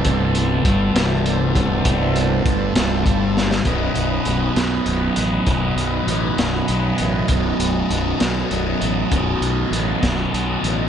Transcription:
<<
  \new Staff \with { instrumentName = "Transistor combo organ" } { \time 6/8 \tempo 4. = 66 << { <g a e' c''>2.~ | <g a e' c''>2. | <fis b dis' dis''>2.~ | <fis b dis' dis''>2.~ |
<fis b dis' dis''>2.~ | <fis b dis' dis''>2. | } \\ { a'2.~ | a'2. | b'2.~ | b'2. |
a'2.~ | a'2. | } >> }
  \new Staff \with { instrumentName = "Harmonium" } { \clef bass \time 6/8 b,2.~ | b,2. | r2. | r2. |
r2. | r2. | }
  \new Staff \with { instrumentName = "Distorted electric guitar" } { \clef bass \time 6/8 c,4 g,8 c,4 c,8 | c,4 g,8 c,8 g,4 | <b,, fis, b,>4 <b,, fis, b,>8 <b,, fis, b,>8 <b,, fis, b,>4 | <b,, fis, b,>4 <b,, fis, b,>8 <b,, fis, b,>8 <b,, fis, b,>4 |
<b,, fis, b,>4 <b,, fis, b,>8 <b,, fis, b,>8 <b,, fis, b,>4 | <b,, fis, b,>4 <b,, fis, b,>8 <b,, fis, b,>8 <b,, fis, b,>4 | }
  \new Staff \with { instrumentName = "Fingered electric bass" } { \clef bass \time 6/8 c,,4 g,,8 c,,4 c,,8 | c,,4 g,,8 c,,8 g,,4 | b,,,8 b,,,8 b,,,8 b,,8 b,,,8 a,,8 | b,,,8 b,,8 a,,8 b,,,8 b,,8 a,,8 |
b,,,8 b,,,8 b,,,8 b,,8 b,,,8 a,,8 | b,,,8 b,,8 a,,8 b,,,8 b,,8 a,,8 | }
  \new DrumStaff \with { instrumentName = "Drums" } \drummode { \time 6/8 <hh bd>8 hh8 <hh bd>8 <hh sn>8 hh8 <hh bd>8 | <hh bd>8 hh8 <hh bd>8 <hh sn>8 <hh bd>8 sn16 sn16 | <hh bd>8 hh8 hh8 <hh sn>8 hh8 hh8 | <hh bd>8 hh8 hh8 <hh sn>8 hh8 hh8 |
<hh bd>8 hh8 hh8 <hh sn>8 hh8 hh8 | <hh bd>8 hh8 hh8 <hh bd sn>8 hh8 hh8 | }
>>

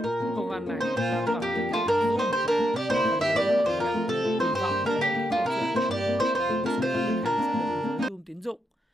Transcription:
<<
  \new Staff \with { instrumentName = "Mandolin" } { \time 6/8 \key bes \minor \tempo 4. = 134 bes'2 r8 c''8 | \key bes \major c''4 bes'8 g'4 f'8 | bes'4 c''8 c''8 bes'4 | d''8 c''4 e''8 d''4 |
c''8 bes'4 a'4 c''8 | c''4 bes'8 g'4 f'8 | bes'4 c''8 d''4 c''8 | c''4 bes'8 c''4. |
bes'2~ bes'8 c''8 | }
  \new Staff \with { instrumentName = "Fiddle" } { \time 6/8 \key bes \minor r2 r8 ees'8 | \key bes \major f'4 d'8 bes4 a8 | d'4 ees'8 g'8 d'4 | g'8 e'4 g'8 g'4 |
f'8 f'4 c'4 ees'8 | g'4 d'8 bes4 a8 | e'4 e'8 g'4 e'8 | f'4 d'8 f'4. |
d'2~ d'8 ees'8 | }
  \new Staff \with { instrumentName = "Nylon-string guitar" } { \time 6/8 \key bes \minor bes,8 <bes c' des'>8 <bes c' des'>8 f,8 <bes c' des'>8 <bes c' des'>8 | \key bes \major bes,8 <f bes d'>8 <f bes d'>8 f,8 <f bes d'>8 <f bes d'>8 | g,8 <g bes d'>8 <g bes d'>8 d8 <g bes d'>8 <g bes d'>8 | c8 <bes c' e'>8 <bes c' e'>8 g,8 <bes c' e'>8 <bes c' e'>8 |
f,8 <f c' f'>8 <a c' f'>8 c8 <a c' f'>8 <a c' f'>8 | g,8 <g bes d'>8 <g bes d'>8 d8 <g bes d'>8 <g bes d'>8 | c8 <bes c' e'>8 <bes c' e'>8 g,8 <bes c' e'>8 <bes c' e'>8 | f,8 <a c' f'>8 <a c' f'>8 c8 <a c' f'>8 <a c' f'>8 |
bes,8 <bes c' d'>8 <bes c' d'>8 f,8 <bes c' d'>8 <bes c' d'>8 | }
>>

